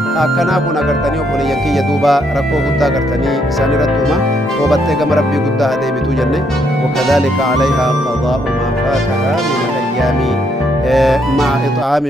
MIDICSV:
0, 0, Header, 1, 6, 480
1, 0, Start_track
1, 0, Tempo, 612245
1, 877, Time_signature, 4, 2, 24, 8
1, 9272, End_track
2, 0, Start_track
2, 0, Title_t, "Flute"
2, 0, Program_c, 0, 73
2, 0, Note_on_c, 0, 89, 103
2, 641, Note_off_c, 0, 89, 0
2, 832, Note_on_c, 0, 79, 73
2, 896, Note_on_c, 0, 77, 96
2, 908, Note_off_c, 0, 79, 0
2, 1127, Note_off_c, 0, 77, 0
2, 1131, Note_on_c, 0, 79, 115
2, 1602, Note_on_c, 0, 77, 92
2, 1614, Note_off_c, 0, 79, 0
2, 1730, Note_off_c, 0, 77, 0
2, 1736, Note_on_c, 0, 76, 99
2, 2422, Note_off_c, 0, 76, 0
2, 3277, Note_on_c, 0, 79, 99
2, 3499, Note_off_c, 0, 79, 0
2, 3504, Note_on_c, 0, 84, 99
2, 3731, Note_off_c, 0, 84, 0
2, 3735, Note_on_c, 0, 81, 100
2, 3939, Note_off_c, 0, 81, 0
2, 3939, Note_on_c, 0, 81, 63
2, 3972, Note_on_c, 0, 79, 84
2, 3984, Note_off_c, 0, 81, 0
2, 4466, Note_off_c, 0, 79, 0
2, 5205, Note_on_c, 0, 78, 93
2, 5453, Note_on_c, 0, 82, 94
2, 5465, Note_off_c, 0, 78, 0
2, 5681, Note_off_c, 0, 82, 0
2, 5686, Note_on_c, 0, 84, 109
2, 5930, Note_on_c, 0, 86, 112
2, 5942, Note_off_c, 0, 84, 0
2, 6404, Note_off_c, 0, 86, 0
2, 7124, Note_on_c, 0, 79, 107
2, 7317, Note_on_c, 0, 83, 70
2, 7329, Note_off_c, 0, 79, 0
2, 7362, Note_on_c, 0, 84, 105
2, 7374, Note_off_c, 0, 83, 0
2, 7600, Note_on_c, 0, 81, 95
2, 7611, Note_off_c, 0, 84, 0
2, 7784, Note_off_c, 0, 81, 0
2, 7788, Note_on_c, 0, 78, 61
2, 7838, Note_on_c, 0, 79, 90
2, 7849, Note_off_c, 0, 78, 0
2, 8316, Note_off_c, 0, 79, 0
2, 8557, Note_on_c, 0, 81, 110
2, 8799, Note_on_c, 0, 83, 101
2, 8811, Note_off_c, 0, 81, 0
2, 9026, Note_off_c, 0, 83, 0
2, 9030, Note_on_c, 0, 80, 102
2, 9255, Note_off_c, 0, 80, 0
2, 9272, End_track
3, 0, Start_track
3, 0, Title_t, "Tine electric piano"
3, 0, Program_c, 1, 4
3, 0, Control_c, 1, 64, 127
3, 0, Note_on_c, 1, 57, 71
3, 0, Note_on_c, 1, 62, 56
3, 0, Note_on_c, 1, 65, 64
3, 0, Note_on_c, 1, 72, 75
3, 39, Note_off_c, 1, 57, 0
3, 39, Note_on_c, 1, 57, 67
3, 42, Note_off_c, 1, 62, 0
3, 42, Note_on_c, 1, 62, 68
3, 46, Note_off_c, 1, 65, 0
3, 46, Note_on_c, 1, 65, 66
3, 48, Note_off_c, 1, 72, 0
3, 48, Note_on_c, 1, 72, 83
3, 262, Note_off_c, 1, 57, 0
3, 264, Note_off_c, 1, 62, 0
3, 265, Note_off_c, 1, 65, 0
3, 266, Note_off_c, 1, 72, 0
3, 285, Note_on_c, 1, 57, 73
3, 290, Note_on_c, 1, 62, 72
3, 291, Note_on_c, 1, 65, 67
3, 296, Note_on_c, 1, 72, 86
3, 610, Note_off_c, 1, 57, 0
3, 613, Note_off_c, 1, 62, 0
3, 613, Note_off_c, 1, 65, 0
3, 616, Note_off_c, 1, 72, 0
3, 631, Note_on_c, 1, 57, 91
3, 631, Note_on_c, 1, 62, 77
3, 637, Note_on_c, 1, 65, 86
3, 639, Note_on_c, 1, 72, 98
3, 874, Note_off_c, 1, 57, 0
3, 874, Note_off_c, 1, 62, 0
3, 877, Note_off_c, 1, 65, 0
3, 878, Note_off_c, 1, 72, 0
3, 888, Control_c, 1, 64, 0
3, 1005, Note_on_c, 1, 62, 70
3, 1007, Note_on_c, 1, 55, 71
3, 1009, Note_on_c, 1, 65, 69
3, 1013, Note_on_c, 1, 70, 72
3, 1019, Control_c, 1, 64, 127
3, 1838, Note_off_c, 1, 55, 0
3, 1838, Note_off_c, 1, 62, 0
3, 1840, Note_off_c, 1, 65, 0
3, 1842, Note_off_c, 1, 70, 0
3, 1849, Control_c, 1, 64, 0
3, 1964, Note_on_c, 1, 55, 78
3, 1966, Note_on_c, 1, 60, 70
3, 1970, Note_on_c, 1, 64, 68
3, 1975, Note_on_c, 1, 70, 87
3, 2006, Control_c, 1, 64, 127
3, 2186, Note_off_c, 1, 55, 0
3, 2187, Note_off_c, 1, 60, 0
3, 2189, Note_off_c, 1, 64, 0
3, 2192, Note_off_c, 1, 70, 0
3, 2198, Note_on_c, 1, 55, 75
3, 2203, Note_on_c, 1, 60, 73
3, 2206, Note_on_c, 1, 64, 74
3, 2210, Note_on_c, 1, 70, 88
3, 2528, Note_off_c, 1, 55, 0
3, 2531, Note_off_c, 1, 60, 0
3, 2532, Note_off_c, 1, 64, 0
3, 2534, Note_off_c, 1, 70, 0
3, 2548, Note_on_c, 1, 55, 95
3, 2553, Note_on_c, 1, 60, 85
3, 2555, Note_on_c, 1, 64, 88
3, 2556, Note_on_c, 1, 69, 102
3, 2788, Note_off_c, 1, 60, 0
3, 2788, Note_off_c, 1, 64, 0
3, 2793, Note_on_c, 1, 57, 96
3, 2794, Note_off_c, 1, 55, 0
3, 2797, Note_on_c, 1, 64, 88
3, 2798, Note_off_c, 1, 69, 0
3, 2798, Note_on_c, 1, 60, 88
3, 2801, Note_on_c, 1, 67, 95
3, 2803, Note_on_c, 1, 72, 117
3, 2810, Control_c, 1, 64, 0
3, 2957, Control_c, 1, 64, 127
3, 3019, Note_off_c, 1, 57, 0
3, 3021, Note_off_c, 1, 64, 0
3, 3022, Note_off_c, 1, 60, 0
3, 3023, Note_off_c, 1, 67, 0
3, 3024, Note_off_c, 1, 72, 0
3, 3036, Note_on_c, 1, 57, 86
3, 3040, Note_on_c, 1, 60, 81
3, 3042, Note_on_c, 1, 64, 77
3, 3045, Note_on_c, 1, 67, 76
3, 3045, Note_on_c, 1, 72, 95
3, 3261, Note_off_c, 1, 57, 0
3, 3263, Note_off_c, 1, 60, 0
3, 3264, Note_off_c, 1, 64, 0
3, 3265, Note_off_c, 1, 67, 0
3, 3265, Note_off_c, 1, 72, 0
3, 3276, Note_on_c, 1, 57, 65
3, 3278, Note_on_c, 1, 60, 63
3, 3280, Note_on_c, 1, 64, 62
3, 3283, Note_on_c, 1, 72, 63
3, 3285, Note_on_c, 1, 67, 65
3, 3337, Note_off_c, 1, 72, 0
3, 3337, Note_on_c, 1, 74, 73
3, 3947, Note_off_c, 1, 57, 0
3, 3947, Note_off_c, 1, 60, 0
3, 3948, Note_off_c, 1, 64, 0
3, 3951, Note_off_c, 1, 67, 0
3, 3977, Note_off_c, 1, 74, 0
3, 3993, Note_on_c, 1, 57, 87
3, 3995, Note_on_c, 1, 60, 76
3, 4000, Note_on_c, 1, 64, 76
3, 4003, Note_on_c, 1, 67, 80
3, 4004, Note_on_c, 1, 72, 94
3, 4442, Note_off_c, 1, 57, 0
3, 4443, Note_off_c, 1, 60, 0
3, 4445, Note_off_c, 1, 64, 0
3, 4447, Note_off_c, 1, 67, 0
3, 4448, Note_off_c, 1, 72, 0
3, 4474, Note_on_c, 1, 57, 79
3, 4479, Note_on_c, 1, 60, 74
3, 4483, Note_on_c, 1, 64, 70
3, 4486, Note_on_c, 1, 67, 73
3, 4487, Note_on_c, 1, 72, 92
3, 4717, Note_off_c, 1, 57, 0
3, 4720, Note_off_c, 1, 60, 0
3, 4721, Note_off_c, 1, 64, 0
3, 4723, Note_off_c, 1, 67, 0
3, 4723, Note_off_c, 1, 72, 0
3, 4730, Control_c, 1, 64, 0
3, 4838, Note_on_c, 1, 58, 96
3, 4841, Note_on_c, 1, 62, 88
3, 4845, Note_on_c, 1, 66, 80
3, 4846, Note_on_c, 1, 57, 83
3, 4847, Note_on_c, 1, 72, 97
3, 4864, Control_c, 1, 64, 127
3, 5722, Note_off_c, 1, 58, 0
3, 5724, Note_off_c, 1, 62, 0
3, 5726, Note_off_c, 1, 57, 0
3, 5726, Note_off_c, 1, 66, 0
3, 5727, Note_off_c, 1, 72, 0
3, 6041, Note_on_c, 1, 58, 77
3, 6042, Note_on_c, 1, 62, 73
3, 6047, Note_on_c, 1, 66, 71
3, 6048, Note_on_c, 1, 69, 71
3, 6051, Note_on_c, 1, 72, 86
3, 6592, Note_off_c, 1, 58, 0
3, 6592, Note_off_c, 1, 62, 0
3, 6595, Note_off_c, 1, 66, 0
3, 6595, Note_off_c, 1, 69, 0
3, 6596, Note_off_c, 1, 72, 0
3, 6628, Note_on_c, 1, 58, 106
3, 6630, Note_on_c, 1, 62, 90
3, 6633, Note_on_c, 1, 65, 93
3, 6636, Note_on_c, 1, 74, 114
3, 6637, Note_on_c, 1, 67, 94
3, 6649, Control_c, 1, 64, 0
3, 6800, Control_c, 1, 64, 127
3, 6856, Note_off_c, 1, 58, 0
3, 6857, Note_off_c, 1, 62, 0
3, 6858, Note_off_c, 1, 65, 0
3, 6860, Note_off_c, 1, 67, 0
3, 6860, Note_off_c, 1, 74, 0
3, 6869, Note_on_c, 1, 58, 87
3, 6873, Note_on_c, 1, 62, 79
3, 6875, Note_on_c, 1, 65, 88
3, 6877, Note_on_c, 1, 67, 72
3, 6881, Note_on_c, 1, 74, 88
3, 7096, Note_off_c, 1, 58, 0
3, 7098, Note_off_c, 1, 62, 0
3, 7099, Note_off_c, 1, 65, 0
3, 7100, Note_off_c, 1, 67, 0
3, 7102, Note_off_c, 1, 74, 0
3, 7116, Note_on_c, 1, 58, 69
3, 7118, Note_on_c, 1, 62, 60
3, 7120, Note_on_c, 1, 65, 57
3, 7122, Note_on_c, 1, 67, 66
3, 7125, Note_on_c, 1, 69, 71
3, 7784, Note_off_c, 1, 58, 0
3, 7785, Note_off_c, 1, 62, 0
3, 7786, Note_off_c, 1, 65, 0
3, 7787, Note_off_c, 1, 67, 0
3, 7788, Note_off_c, 1, 69, 0
3, 7833, Note_on_c, 1, 58, 88
3, 7835, Note_on_c, 1, 62, 84
3, 7835, Note_on_c, 1, 65, 70
3, 7839, Note_on_c, 1, 67, 73
3, 7842, Note_on_c, 1, 74, 99
3, 8280, Note_off_c, 1, 58, 0
3, 8281, Note_off_c, 1, 62, 0
3, 8281, Note_off_c, 1, 65, 0
3, 8282, Note_off_c, 1, 67, 0
3, 8284, Note_off_c, 1, 74, 0
3, 8312, Note_on_c, 1, 62, 71
3, 8313, Note_on_c, 1, 58, 72
3, 8315, Note_on_c, 1, 65, 72
3, 8320, Note_on_c, 1, 74, 84
3, 8321, Note_on_c, 1, 67, 66
3, 8554, Note_off_c, 1, 58, 0
3, 8554, Note_off_c, 1, 62, 0
3, 8555, Note_off_c, 1, 65, 0
3, 8557, Note_off_c, 1, 74, 0
3, 8558, Note_off_c, 1, 67, 0
3, 8566, Control_c, 1, 64, 0
3, 8684, Note_on_c, 1, 59, 76
3, 8686, Note_on_c, 1, 62, 65
3, 8686, Note_on_c, 1, 66, 62
3, 8690, Note_on_c, 1, 69, 69
3, 8694, Note_on_c, 1, 74, 81
3, 8704, Control_c, 1, 64, 127
3, 9272, Note_off_c, 1, 59, 0
3, 9272, Note_off_c, 1, 62, 0
3, 9272, Note_off_c, 1, 66, 0
3, 9272, Note_off_c, 1, 69, 0
3, 9272, Note_off_c, 1, 74, 0
3, 9272, End_track
4, 0, Start_track
4, 0, Title_t, "Horn section"
4, 0, Program_c, 2, 61
4, 3170, Note_on_c, 2, 52, 82
4, 3172, Note_on_c, 2, 60, 91
4, 3172, Note_on_c, 2, 67, 98
4, 3240, Note_off_c, 2, 52, 0
4, 3242, Note_off_c, 2, 60, 0
4, 3242, Note_off_c, 2, 67, 0
4, 3519, Note_on_c, 2, 67, 106
4, 3520, Note_on_c, 2, 52, 93
4, 3520, Note_on_c, 2, 60, 101
4, 3834, Note_off_c, 2, 52, 0
4, 3834, Note_off_c, 2, 60, 0
4, 3834, Note_off_c, 2, 67, 0
4, 5089, Note_on_c, 2, 58, 91
4, 5090, Note_on_c, 2, 66, 98
4, 5093, Note_on_c, 2, 48, 84
4, 5160, Note_off_c, 2, 58, 0
4, 5160, Note_off_c, 2, 66, 0
4, 5162, Note_off_c, 2, 48, 0
4, 5439, Note_on_c, 2, 48, 107
4, 5441, Note_on_c, 2, 58, 95
4, 5441, Note_on_c, 2, 66, 117
4, 5592, Note_off_c, 2, 48, 0
4, 5593, Note_off_c, 2, 66, 0
4, 5594, Note_off_c, 2, 58, 0
4, 6998, Note_on_c, 2, 50, 92
4, 6998, Note_on_c, 2, 58, 91
4, 7002, Note_on_c, 2, 65, 101
4, 7072, Note_off_c, 2, 50, 0
4, 7072, Note_off_c, 2, 58, 0
4, 7074, Note_off_c, 2, 65, 0
4, 7350, Note_on_c, 2, 58, 93
4, 7350, Note_on_c, 2, 65, 121
4, 7352, Note_on_c, 2, 50, 107
4, 7557, Note_off_c, 2, 58, 0
4, 7557, Note_off_c, 2, 65, 0
4, 7558, Note_off_c, 2, 50, 0
4, 8921, Note_on_c, 2, 66, 104
4, 8923, Note_on_c, 2, 59, 87
4, 8924, Note_on_c, 2, 50, 97
4, 8993, Note_off_c, 2, 66, 0
4, 8994, Note_off_c, 2, 50, 0
4, 8994, Note_off_c, 2, 59, 0
4, 9272, End_track
5, 0, Start_track
5, 0, Title_t, "Analog synth pad"
5, 0, Program_c, 3, 89
5, 0, Note_on_c, 3, 50, 71
5, 0, Note_on_c, 3, 53, 64
5, 0, Note_on_c, 3, 57, 72
5, 0, Note_on_c, 3, 60, 65
5, 0, Note_on_c, 3, 65, 80
5, 845, Note_off_c, 3, 57, 0
5, 861, Note_off_c, 3, 60, 0
5, 880, Note_on_c, 3, 58, 67
5, 881, Note_on_c, 3, 55, 66
5, 1812, Note_off_c, 3, 50, 0
5, 1813, Note_off_c, 3, 53, 0
5, 1814, Note_off_c, 3, 65, 0
5, 1837, Note_on_c, 3, 52, 68
5, 1837, Note_on_c, 3, 64, 84
5, 1842, Note_on_c, 3, 48, 75
5, 2778, Note_off_c, 3, 55, 0
5, 2782, Note_off_c, 3, 58, 0
5, 2782, Note_off_c, 3, 64, 0
5, 2783, Note_off_c, 3, 52, 0
5, 2784, Note_off_c, 3, 48, 0
5, 2788, Note_on_c, 3, 55, 68
5, 2792, Note_on_c, 3, 52, 76
5, 2792, Note_on_c, 3, 64, 88
5, 2793, Note_on_c, 3, 48, 72
5, 2794, Note_on_c, 3, 60, 62
5, 4695, Note_off_c, 3, 55, 0
5, 4697, Note_off_c, 3, 52, 0
5, 4697, Note_off_c, 3, 64, 0
5, 4698, Note_off_c, 3, 48, 0
5, 4715, Note_on_c, 3, 48, 73
5, 4715, Note_on_c, 3, 54, 70
5, 4719, Note_on_c, 3, 62, 84
5, 4722, Note_on_c, 3, 46, 68
5, 6604, Note_off_c, 3, 60, 0
5, 6617, Note_off_c, 3, 48, 0
5, 6617, Note_off_c, 3, 54, 0
5, 6619, Note_off_c, 3, 62, 0
5, 6626, Note_on_c, 3, 50, 74
5, 6627, Note_on_c, 3, 53, 69
5, 6627, Note_on_c, 3, 55, 67
5, 6627, Note_on_c, 3, 65, 87
5, 8525, Note_off_c, 3, 46, 0
5, 8530, Note_off_c, 3, 53, 0
5, 8530, Note_off_c, 3, 55, 0
5, 8530, Note_off_c, 3, 65, 0
5, 8557, Note_on_c, 3, 57, 63
5, 8560, Note_on_c, 3, 54, 63
5, 8561, Note_on_c, 3, 66, 88
5, 8561, Note_on_c, 3, 71, 72
5, 9272, Note_off_c, 3, 50, 0
5, 9272, Note_off_c, 3, 54, 0
5, 9272, Note_off_c, 3, 57, 0
5, 9272, Note_off_c, 3, 66, 0
5, 9272, Note_off_c, 3, 71, 0
5, 9272, End_track
6, 0, Start_track
6, 0, Title_t, "Fingered electric bass"
6, 0, Program_c, 4, 33
6, 156, Note_on_c, 4, 48, 82
6, 358, Note_off_c, 4, 48, 0
6, 394, Note_on_c, 4, 50, 95
6, 504, Note_off_c, 4, 50, 0
6, 640, Note_on_c, 4, 38, 99
6, 748, Note_off_c, 4, 38, 0
6, 773, Note_on_c, 4, 32, 84
6, 878, Note_off_c, 4, 32, 0
6, 878, Note_on_c, 4, 31, 106
6, 1189, Note_off_c, 4, 31, 0
6, 1252, Note_on_c, 4, 31, 87
6, 1343, Note_off_c, 4, 31, 0
6, 1360, Note_on_c, 4, 43, 107
6, 1561, Note_off_c, 4, 43, 0
6, 1729, Note_on_c, 4, 38, 90
6, 1841, Note_on_c, 4, 36, 116
6, 1853, Note_off_c, 4, 38, 0
6, 2042, Note_off_c, 4, 36, 0
6, 2082, Note_on_c, 4, 38, 90
6, 2283, Note_off_c, 4, 38, 0
6, 2323, Note_on_c, 4, 36, 85
6, 2431, Note_off_c, 4, 36, 0
6, 2457, Note_on_c, 4, 34, 84
6, 2546, Note_off_c, 4, 34, 0
6, 2686, Note_on_c, 4, 36, 87
6, 2780, Note_off_c, 4, 36, 0
6, 2802, Note_on_c, 4, 33, 105
6, 3112, Note_off_c, 4, 33, 0
6, 3166, Note_on_c, 4, 36, 88
6, 3260, Note_off_c, 4, 36, 0
6, 3276, Note_on_c, 4, 45, 96
6, 3480, Note_off_c, 4, 45, 0
6, 3647, Note_on_c, 4, 40, 84
6, 3850, Note_off_c, 4, 40, 0
6, 3993, Note_on_c, 4, 43, 88
6, 4233, Note_off_c, 4, 43, 0
6, 4233, Note_on_c, 4, 45, 88
6, 4438, Note_off_c, 4, 45, 0
6, 4712, Note_on_c, 4, 38, 108
6, 5026, Note_off_c, 4, 38, 0
6, 5088, Note_on_c, 4, 38, 87
6, 5182, Note_off_c, 4, 38, 0
6, 5196, Note_on_c, 4, 50, 111
6, 5399, Note_off_c, 4, 50, 0
6, 5564, Note_on_c, 4, 42, 95
6, 5768, Note_off_c, 4, 42, 0
6, 5913, Note_on_c, 4, 38, 86
6, 6117, Note_off_c, 4, 38, 0
6, 6151, Note_on_c, 4, 50, 92
6, 6263, Note_off_c, 4, 50, 0
6, 6389, Note_on_c, 4, 38, 92
6, 6502, Note_off_c, 4, 38, 0
6, 6522, Note_on_c, 4, 32, 93
6, 6618, Note_off_c, 4, 32, 0
6, 6633, Note_on_c, 4, 31, 112
6, 6946, Note_off_c, 4, 31, 0
6, 7003, Note_on_c, 4, 33, 89
6, 7098, Note_off_c, 4, 33, 0
6, 7117, Note_on_c, 4, 43, 104
6, 7319, Note_off_c, 4, 43, 0
6, 7834, Note_on_c, 4, 38, 87
6, 8037, Note_off_c, 4, 38, 0
6, 8074, Note_on_c, 4, 43, 95
6, 8184, Note_off_c, 4, 43, 0
6, 8313, Note_on_c, 4, 38, 93
6, 8423, Note_off_c, 4, 38, 0
6, 8445, Note_on_c, 4, 36, 90
6, 8538, Note_off_c, 4, 36, 0
6, 8558, Note_on_c, 4, 35, 91
6, 8867, Note_off_c, 4, 35, 0
6, 8922, Note_on_c, 4, 35, 87
6, 9016, Note_off_c, 4, 35, 0
6, 9034, Note_on_c, 4, 47, 106
6, 9236, Note_off_c, 4, 47, 0
6, 9272, End_track
0, 0, End_of_file